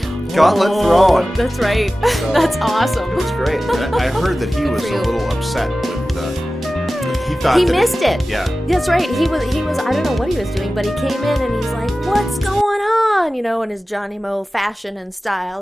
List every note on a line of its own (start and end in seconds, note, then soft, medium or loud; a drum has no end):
0.02 0.25 G1 loud
0.02 2.12 G3 medium
0.02 0.84 B3 medium
0.02 0.22 B3 medium
0.02 0.84 D4 medium
0.02 0.84 F4 medium
0.02 2.12 F4 medium
0.02 0.17 F4 medium
0.02 2.12 G#4 medium
0.02 0.84 G#4 medium
0.02 0.16 G#4 medium
0.02 2.12 B4 medium
0.02 0.15 D5 medium
0.02 kick loud
0.02 closed hi-hat medium
0.17 muted clean electric guitar stroke soft
0.29 muted clean electric guitar stroke soft
0.29 snare soft
0.29 closed hi-hat medium
0.42 0.53 G2 loud
0.42 0.58 B3 medium
0.42 0.58 F4 medium
0.42 0.58 G#4 medium
0.42 0.58 D5 medium
0.56 snare loud
0.56 closed hi-hat medium
0.69 muted clean electric guitar stroke soft
0.81 1.04 G1 medium
0.81 1.01 B3 medium
0.81 0.95 F4 medium
0.81 0.94 G#4 medium
0.81 0.94 D5 medium
0.81 open hi-hat medium
0.95 muted clean electric guitar stroke medium
0.95 snare soft
1.08 muted clean electric guitar stroke soft
1.08 kick medium
1.08 closed hi-hat medium
1.22 1.34 B3 medium
1.22 1.34 F4 medium
1.22 1.35 G#4 medium
1.22 1.35 D5 medium
1.35 1.57 G1 medium
1.35 kick medium
1.35 closed hi-hat medium
1.48 muted clean electric guitar stroke soft
1.48 snare soft
1.61 1.83 B1 medium
1.61 1.80 B3 medium
1.61 1.75 F4 medium
1.61 1.74 G#4 medium
1.61 1.74 D5 medium
1.61 snare loud
1.61 closed hi-hat medium
1.74 1.87 D5 medium
1.74 1.87 F5 medium
1.74 muted clean electric guitar stroke soft
1.74 kick medium
1.88 2.10 G#1 medium
1.88 2.00 B4 medium
1.88 2.00 D5 medium
1.88 muted clean electric guitar stroke soft
1.88 kick medium
1.88 closed hi-hat medium
2.01 2.13 B3 medium
2.01 2.14 F4 medium
2.01 2.14 G#4 soft
2.01 2.13 G#4 medium
2.01 2.26 B4 medium
2.01 2.15 D5 medium
2.13 2.47 A#1 loud
2.13 4.23 G#3 medium
2.13 3.71 A#3 medium
2.13 2.95 C4 medium
2.13 2.33 D#4 medium
2.13 3.71 D#4 medium
2.13 2.95 D#4 medium
2.13 2.96 F4 medium
2.13 2.27 G#4 medium
2.13 2.96 G#4 medium
2.13 2.27 A#4 medium
2.13 2.26 D#5 medium
2.13 kick loud
2.13 crash medium
2.27 muted clean electric guitar stroke medium
2.41 2.70 D#5 loud
2.41 muted clean electric guitar stroke soft
2.41 closed hi-hat medium
2.54 2.65 D#2 medium
2.54 2.66 D#4 soft
2.54 2.66 G#4 medium
2.54 2.67 A#4 medium
2.54 2.67 D#5 medium
2.67 3.23 C5 loud
2.67 muted clean electric guitar stroke soft
2.67 muted fretless electric bass stroke soft
2.67 snare loud
2.67 closed hi-hat medium
2.80 2.91 A#2 medium
2.80 2.92 D#4 medium
2.80 2.92 G#4 medium
2.80 2.93 A#4 medium
2.80 2.93 D#5 medium
2.93 muted clean electric guitar stroke soft
2.93 kick medium
2.93 closed hi-hat medium
3.06 3.18 A#1 medium
3.06 muted clean electric guitar stroke soft
3.19 3.46 C2 medium
3.19 3.39 D#4 medium
3.19 3.33 G#4 medium
3.19 3.33 A#4 medium
3.19 3.51 A#4 medium
3.19 3.32 D#5 medium
3.19 closed hi-hat medium
3.33 muted clean electric guitar stroke medium
3.45 3.68 A#1 medium
3.45 3.72 C4 medium
3.45 3.72 D#4 medium
3.45 3.72 F4 medium
3.45 3.72 G#4 medium
3.45 4.01 B4 medium
3.45 muted clean electric guitar stroke soft
3.45 kick medium
3.45 closed hi-hat medium
3.59 3.72 D#4 soft
3.59 3.72 G#4 soft
3.59 3.73 A#4 medium
3.59 3.73 D#5 medium
3.59 snare soft
3.72 3.83 B1 medium
3.72 3.92 B3 medium
3.72 4.25 B3 medium
3.72 4.15 C#4 medium
3.72 4.15 D4 medium
3.72 6.07 F4 medium
3.72 4.15 F4 medium
3.72 3.86 F4 medium
3.72 3.85 G#4 medium
3.72 4.15 G#4 medium
3.72 3.85 D5 medium
3.72 snare loud
3.72 closed hi-hat medium
3.86 3.97 D2 medium
3.86 muted clean electric guitar stroke soft
3.99 4.12 G#1 medium
3.99 muted clean electric guitar stroke soft
3.99 kick medium
3.99 open hi-hat medium
4.12 4.23 A#1 medium
4.12 4.25 B3 medium
4.12 4.26 F4 medium
4.12 4.26 G#4 medium
4.12 4.26 D5 medium
4.24 4.58 C2 loud
4.24 6.08 C3 medium
4.24 8.43 D#3 medium
4.24 6.08 A#3 medium
4.24 4.45 A#3 medium
4.24 5.06 D4 medium
4.24 5.06 D#4 medium
4.24 4.38 D#4 medium
4.24 5.06 G4 medium
4.24 4.38 G4 medium
4.24 5.07 A#4 medium
4.24 4.37 D5 medium
4.24 kick loud
4.24 closed hi-hat medium
4.38 muted clean electric guitar stroke medium
4.52 4.82 D#5 loud
4.52 muted clean electric guitar stroke soft
4.52 kick medium
4.52 snare soft
4.52 closed hi-hat medium
4.65 4.76 D#2 medium
4.65 4.77 A#3 medium
4.65 4.77 D#4 soft
4.65 4.77 G4 medium
4.65 4.78 D5 medium
4.78 5.35 C5 loud
4.78 muted clean electric guitar stroke soft
4.78 snare loud
4.78 closed hi-hat medium
4.90 5.02 A#2 medium
4.90 5.03 A#3 medium
4.90 5.03 D#4 medium
4.90 5.04 G4 medium
4.90 5.04 D5 medium
5.04 muted clean electric guitar stroke soft
5.04 kick medium
5.04 closed hi-hat medium
5.17 5.28 A#1 medium
5.17 muted clean electric guitar stroke medium
5.17 snare soft
5.30 5.53 C2 loud
5.30 5.50 A#3 medium
5.30 5.44 D#4 medium
5.30 5.43 G4 medium
5.30 5.61 A#4 medium
5.30 5.43 D5 medium
5.30 kick medium
5.30 closed hi-hat medium
5.44 muted clean electric guitar stroke soft
5.56 5.79 A#1 medium
5.56 6.09 D4 medium
5.56 6.09 D#4 medium
5.56 6.08 G4 medium
5.56 6.10 A#4 medium
5.56 6.11 C5 medium
5.56 muted clean electric guitar stroke soft
5.56 closed hi-hat medium
5.70 5.82 A#3 soft
5.70 5.82 D#4 medium
5.70 5.83 G4 medium
5.70 5.83 D5 medium
5.83 6.02 A#3 medium
5.83 5.97 D#4 medium
5.83 5.96 G4 medium
5.83 5.96 D5 medium
5.83 snare loud
5.83 closed hi-hat medium
5.96 6.07 C2 medium
5.96 muted clean electric guitar stroke soft
6.09 6.23 D#2 medium
6.09 8.44 G3 medium
6.09 6.94 C#4 medium
6.09 8.45 C#4 medium
6.09 6.94 F4 medium
6.09 6.94 G4 medium
6.09 6.17 B4 medium
6.09 muted clean electric guitar stroke soft
6.09 kick loud
6.09 open hi-hat medium
6.17 6.98 C5 medium
6.22 6.34 C#2 medium
6.22 6.34 C#4 medium
6.22 6.35 F4 medium
6.22 6.35 G4 medium
6.22 6.36 C5 medium
6.35 6.69 D#2 loud
6.35 6.55 C#4 medium
6.35 6.49 F4 medium
6.35 6.48 G4 loud
6.35 6.47 C5 medium
6.35 closed hi-hat medium
6.49 muted clean electric guitar stroke soft
6.62 6.88 D#5 loud
6.62 muted clean electric guitar stroke soft
6.62 snare soft
6.62 closed hi-hat medium
6.75 6.86 F2 loud
6.75 6.87 C#4 soft
6.75 6.87 F4 medium
6.75 6.88 G4 medium
6.75 6.88 C5 medium
6.88 7.44 C5 loud
6.88 muted clean electric guitar stroke soft
6.88 snare loud
6.88 closed hi-hat medium
7.01 7.13 C3 medium
7.01 7.13 C#4 medium
7.01 7.13 F4 medium
7.01 7.13 G4 medium
7.01 7.14 C5 medium
7.14 muted clean electric guitar stroke soft
7.14 kick medium
7.14 closed hi-hat medium
7.27 7.39 C2 medium
7.27 muted clean electric guitar stroke soft
7.40 7.67 C#2 medium
7.40 7.60 C#4 medium
7.40 7.53 F4 medium
7.40 7.52 G4 medium
7.40 7.71 A#4 medium
7.40 7.52 C5 medium
7.40 closed hi-hat medium
7.53 muted clean electric guitar stroke soft
7.67 7.89 C2 loud
7.67 8.28 C#4 medium
7.67 8.28 F4 medium
7.67 7.74 F#4 medium
7.67 8.28 C5 medium
7.67 8.22 C5 medium
7.67 muted clean electric guitar stroke soft
7.67 kick loud
7.67 closed hi-hat medium
7.73 8.31 G4 medium
7.80 7.91 C#4 medium
7.80 7.92 F4 medium
7.80 7.93 G4 medium
7.80 7.93 C5 medium
7.80 snare soft
7.93 8.13 C#4 medium
7.93 8.06 F4 medium
7.93 8.06 G4 medium
7.93 8.05 C5 medium
7.93 snare loud
7.93 closed hi-hat medium
8.06 8.18 C#2 medium
8.06 muted clean electric guitar stroke medium
8.20 8.33 F1 medium
8.20 muted clean electric guitar stroke soft
8.20 kick loud
8.20 open hi-hat medium
8.33 8.44 G1 medium
8.33 8.45 C#4 medium
8.33 8.46 F4 medium
8.33 8.45 G4 medium
8.33 8.45 C5 medium
8.45 8.79 G#1 loud
8.45 12.61 G#3 medium
8.45 9.27 C4 medium
8.45 10.55 C4 medium
8.45 8.65 D#4 medium
8.45 9.27 D#4 medium
8.45 9.28 G4 medium
8.45 10.55 G4 medium
8.45 8.59 G4 medium
8.45 9.28 A#4 medium
8.45 8.59 C5 medium
8.45 8.59 D#5 medium
8.45 kick loud
8.45 closed hi-hat medium
8.60 muted clean electric guitar stroke soft
8.73 9.03 D#5 loud
8.73 muted clean electric guitar stroke soft
8.73 kick medium
8.73 snare soft
8.73 closed hi-hat medium
8.86 8.97 C2 medium
8.86 8.99 D#4 medium
8.86 8.99 G4 medium
8.86 8.99 C5 medium
8.86 9.00 D#5 medium
8.99 9.53 C5 loud
8.99 muted clean electric guitar stroke soft
8.99 snare loud
8.99 closed hi-hat medium
9.12 9.23 G2 medium
9.12 9.25 D#4 medium
9.12 9.26 G4 medium
9.12 9.26 C5 medium
9.12 9.26 D#5 medium
9.25 muted clean electric guitar stroke soft
9.25 kick medium
9.25 closed hi-hat medium
9.38 9.49 G#1 medium
9.38 muted clean electric guitar stroke soft
9.38 snare soft
9.52 9.63 G#2 loud
9.52 9.71 D#4 medium
9.52 9.65 G4 medium
9.52 9.65 C5 medium
9.52 10.28 C5 medium
9.52 9.64 D#5 medium
9.52 kick medium
9.52 closed hi-hat medium
9.65 9.76 F2 medium
9.65 muted clean electric guitar stroke soft
9.78 10.39 C4 medium
9.78 10.39 D#4 medium
9.78 10.39 G4 medium
9.78 10.39 A#4 medium
9.78 muted clean electric guitar stroke soft
9.78 closed hi-hat medium
9.90 10.02 G2 medium
9.90 10.03 D#4 medium
9.90 10.04 G4 soft
9.90 10.04 C5 medium
9.90 10.05 D#5 medium
9.90 snare soft
10.04 10.15 D#2 medium
10.04 10.24 D#4 medium
10.04 10.18 G4 medium
10.04 10.17 C5 medium
10.04 10.17 D#5 medium
10.04 snare loud
10.04 closed hi-hat medium
10.17 muted clean electric guitar stroke soft
10.17 kick medium
10.30 10.42 G1 medium
10.30 muted clean electric guitar stroke soft
10.30 closed hi-hat medium
10.44 10.55 G#1 medium
10.44 10.55 D#4 soft
10.44 10.57 G4 medium
10.44 10.57 C5 medium
10.44 10.57 D#5 medium
10.57 10.90 A#1 loud
10.57 12.13 A#3 medium
10.57 11.38 C4 medium
10.57 10.63 D4 medium
10.57 10.76 D#4 medium
10.57 12.13 D#4 medium
10.57 11.38 F4 medium
10.57 10.70 G#4 medium
10.57 11.38 G#4 medium
10.57 10.69 A#4 medium
10.57 10.69 D#5 medium
10.57 kick loud
10.57 closed hi-hat medium
10.64 11.41 D#4 medium
10.70 muted clean electric guitar stroke soft
10.83 11.11 D#5 loud
10.83 muted clean electric guitar stroke soft
10.83 snare soft
10.83 closed hi-hat medium
10.96 11.08 D#2 medium
10.96 11.08 D#4 medium
10.96 11.08 G#4 medium
10.96 11.09 A#4 medium
10.96 11.09 D#5 medium
11.09 11.63 C5 loud
11.09 muted clean electric guitar stroke soft
11.09 snare loud
11.09 closed hi-hat medium
11.22 11.34 A#2 medium
11.22 11.35 D#4 medium
11.22 11.35 G#4 medium
11.22 11.36 A#4 medium
11.22 11.36 D#5 medium
11.36 kick medium
11.36 closed hi-hat medium
11.49 11.62 A#1 medium
11.49 muted clean electric guitar stroke soft
11.61 11.89 C2 loud
11.61 11.81 D#4 medium
11.61 11.74 G#4 medium
11.61 11.90 A#4 medium
11.61 11.74 A#4 loud
11.61 11.73 D#5 medium
11.61 closed hi-hat medium
11.74 muted clean electric guitar stroke medium
11.88 12.11 A#1 medium
11.88 12.15 C4 medium
11.88 12.15 D#4 medium
11.88 12.14 F4 medium
11.88 12.15 G#4 medium
11.88 12.41 B4 medium
11.88 muted clean electric guitar stroke soft
11.88 kick medium
11.88 closed hi-hat medium
12.02 12.14 D#4 soft
12.02 12.14 G#4 medium
12.02 12.15 A#4 medium
12.02 12.15 D#5 medium
12.02 snare soft
12.14 12.26 B1 loud
12.14 12.33 B3 medium
12.14 12.61 B3 medium
12.14 12.57 C#4 medium
12.14 12.57 D4 medium
12.14 12.27 F4 medium
12.14 12.61 F4 medium
12.14 12.57 F4 medium
12.14 12.27 G#4 medium
12.14 12.57 G#4 medium
12.14 12.26 D5 medium
12.14 snare loud
12.14 closed hi-hat medium
12.27 12.39 D2 medium
12.27 muted clean electric guitar stroke soft
12.41 12.52 G#1 medium
12.41 muted clean electric guitar stroke soft
12.41 kick medium
12.41 open hi-hat medium
12.53 12.61 A#1 medium
12.53 12.61 B3 medium
12.53 12.61 F4 medium
12.53 12.61 G#4 medium
12.53 12.61 D5 medium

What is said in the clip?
Gauntlet oh, thrown. That's right. So, That's awesome. It was great. And I I heard that he Good was a little upset with the. The he thought he that missed it. Yeah. That's right. He was he was I don't know what he was doing, but he came in and he's like, "What's going on?" you know, in his Johnny Mo fashion and style,